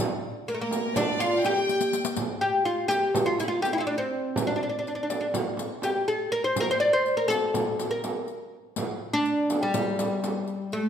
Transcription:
0.48 A#3 A#4, riq
0.54 A3
0.59 A#3 A#4
0.71 riq, frame drum
0.95 D4 D5 E5, riq, frame drum
0.99 D5
1.18 F4 F5, riq, frame drum
1.41 G5, riq, frame drum
1.46 G4
1.69 riq
1.81 riq
1.93 riq
2.05 riq
2.16 riq, frame drum
2.41 G4
2.65 F4, riq
2.88 G4, riq, frame drum
3.14 riq, frame drum
3.26 F4
3.39 E4, riq, frame drum
3.48 F4
3.62 G4, riq, frame drum
3.73 E4
3.78 E4 F4
3.87 D4
3.98 C4
4.36 riq, frame drum
4.47 D4
4.56 D4
4.63 D4
4.69 D4
4.79 D4
4.87 D4, riq
4.95 D4
5.03 D4
5.10 D4, riq, frame drum
5.21 D4
5.34 riq, frame drum
5.57 riq, frame drum
5.82 G4, riq, frame drum
6.08 A4, riq
6.32 A#4
6.44 C5
6.56 riq, frame drum
6.60 A#4
6.71 C5
6.80 D5
6.93 C5
7.06 riq
7.17 A#4
7.28 A4, riq, frame drum
7.54 riq, frame drum
7.79 riq, frame drum
7.91 A#4
8.04 riq, frame drum
8.28 riq
8.76 riq, frame drum
9.13 D4
9.25 riq
9.50 riq, frame drum
9.63 G3
9.74 riq, frame drum
9.99 riq, frame drum
10.24 riq, frame drum
10.47 riq
10.72 A3 A4, riq

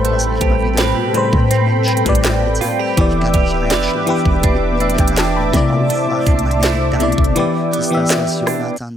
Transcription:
Already playing: A1 A2 G3 C4 A4 B4 C5 G5 B5
0.05 A3, closed hi-hat
0.41 A1 G4, kick, closed hi-hat
0.77 C4 G4 B4, snare, closed hi-hat
1.13 A2 G3 B4, closed hi-hat
1.17 C5
1.33 A2, kick
1.51 C4, closed hi-hat
1.88 C4, closed hi-hat
1.97 closed hi-hat
2.05 A1 A2 G3 B4, kick, closed hi-hat
2.09 D5
2.15 closed hi-hat
2.24 snare, closed hi-hat
2.61 F4, open hi-hat
2.79 G4
2.97 E1 E3 B3 G4 B4 E5 D6, kick, closed hi-hat
3.01 D5
3.34 D1 G4, kick, closed hi-hat
3.70 F1 D4 G4 B4, snare, closed hi-hat
4.06 E3 B3 G4, closed hi-hat
4.10 B4
4.25 E1, kick
4.43 E1 D4, kick, closed hi-hat
4.80 D4 E5, closed hi-hat
4.90 closed hi-hat
4.98 E1 E5 G5, kick, closed hi-hat
5.08 closed hi-hat
5.17 A5, snare, closed hi-hat
5.36 G5 B5
5.53 C3 A3 E4 C5 A5, kick, closed hi-hat
5.57 D5
5.90 C3, closed hi-hat
6.26 C2 D4, kick, closed hi-hat
6.39 closed hi-hat
6.51 closed hi-hat
6.63 A3 D4 E4, snare, closed hi-hat
6.99 C3 A3 E4, closed hi-hat
7.03 D5
7.12 closed hi-hat
7.18 G1, kick
7.24 closed hi-hat
7.35 E3 B3 G4 B4 G5, closed hi-hat
7.39 D5
7.73 B3, closed hi-hat
7.90 E3 B3 G4
7.94 E5
8.10 snare, closed hi-hat
8.46 D4, cross-stick, open hi-hat

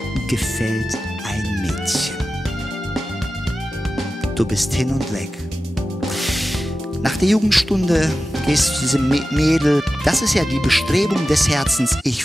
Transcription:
Already playing: G3 C4 D#4 E4 A#4 C6
0.04 G1, closed hi-hat
0.16 A#1, kick, open hi-hat
0.29 G1, closed hi-hat
0.41 F1 G3 E4 F4 A4 A5, kick, closed hi-hat
0.56 closed hi-hat
0.66 G3 E4 F4 A4, closed hi-hat
0.80 F1, closed hi-hat
0.94 snare
1.04 F2, closed hi-hat
1.19 A5, closed hi-hat
1.30 D2, closed hi-hat
1.43 E2, closed hi-hat
1.57 closed hi-hat
1.68 F2 G3 E4 F4 A4 F#5, kick, closed hi-hat
1.82 closed hi-hat
1.93 D3 F#3 C4 D4 A4, snare
2.07 closed hi-hat
2.20 D2 G5, kick, closed hi-hat
2.33 F#1, closed hi-hat
2.45 G1 F3 A#3 D4 G4 F5, kick, closed hi-hat
2.59 snare, closed hi-hat
2.71 F3 A#3 D4 G4, closed hi-hat
2.84 G1, closed hi-hat
2.96 muted fingered electric bass stroke, snare
3.09 G2, closed hi-hat
3.22 F5, kick, closed hi-hat
3.35 G1, closed hi-hat
3.47 A#1 G5, kick, closed hi-hat
3.60 closed hi-hat
3.71 G1 F3 A#3 D4 G4, closed hi-hat
3.85 kick, closed hi-hat
3.98 G2, snare
4.10 closed hi-hat
4.23 G1 F3 B3 D4 G4, kick, closed hi-hat
4.37 F1, closed hi-hat
4.49 G1, closed hi-hat
4.63 closed hi-hat
4.74 F3 B3 D4 G4, closed hi-hat
4.88 G1, closed hi-hat
5.01 snare
5.13 G2, closed hi-hat
5.26 closed hi-hat
5.39 E2, closed hi-hat
5.52 F2, closed hi-hat
5.65 closed hi-hat
5.76 G2 F3 B3 D4 G4, kick, closed hi-hat
5.90 closed hi-hat
6.02 G2 F3 B3 D4 G4, snare
6.15 closed hi-hat
6.29 G1, kick, closed hi-hat
6.41 G1, closed hi-hat
6.54 F1 F3 A3 E4 G4, kick, closed hi-hat
6.68 closed hi-hat
6.79 F3 A3 E4 G4, closed hi-hat
6.93 F1, closed hi-hat
7.07 snare
7.18 F2, closed hi-hat
7.32 open hi-hat
7.44 F1, closed hi-hat
7.57 kick, closed hi-hat
7.70 A1, closed hi-hat
7.81 F3 G#3 E4 G4, closed hi-hat
7.88 A3
7.95 F1, kick, closed hi-hat
8.08 F2, snare
8.34 F1 G5, snare
8.46 C2, snare
8.58 D2 E3 F3 D4 C5 F5, kick, crash
8.73 closed hi-hat
8.85 snare, closed hi-hat
8.96 D2 E5, closed hi-hat
9.11 F5, snare
9.24 closed hi-hat
9.36 C2, kick, open hi-hat
9.50 closed hi-hat
9.62 D5, closed hi-hat
9.75 closed hi-hat
9.87 C2, kick, closed hi-hat
9.95 D5
10.00 C5, closed hi-hat
10.13 snare
10.26 E2, closed hi-hat
10.38 C2 F3 D4 E4 C5, closed hi-hat
10.52 closed hi-hat
10.63 E2 A#3 E4 A4 D5, kick, closed hi-hat
10.77 closed hi-hat
10.89 closed hi-hat
11.03 E3, closed hi-hat
11.10 E5
11.15 D5, snare
11.28 E2, closed hi-hat
11.41 E3, kick, open hi-hat
11.54 closed hi-hat
11.66 E5, kick, closed hi-hat
11.79 closed hi-hat
11.92 E2 G#5, kick, closed hi-hat

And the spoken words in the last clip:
gefällt ein Mädchen. Du bist hin und weg. Nach der Jugendstunde gehst du zu diesem Mädel, das ist ja die Bestrebung des Herzens, ich